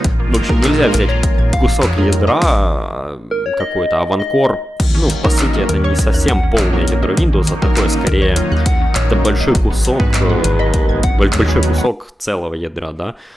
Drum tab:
CC |----------------|----------------|x---------------|----------------|
HH |x-x-x-x-x-x-x-x-|----------------|x-x-x-x-x-x-x-x-|x-x-x-x-x-x-x-x-|
CP |----x-------x---|----------------|----x-------x---|----x-------x---|
SD |----------------|o---------------|----------------|----------------|
BD |o--o----o-o-----|o---------------|o--o----o-o-----|o--o--o---o-----|

CC |----------------|
HH |x-x-x-x-x-x-x-x-|
CP |----x-------x---|
SD |----------------|
BD |o--o----o-o-----|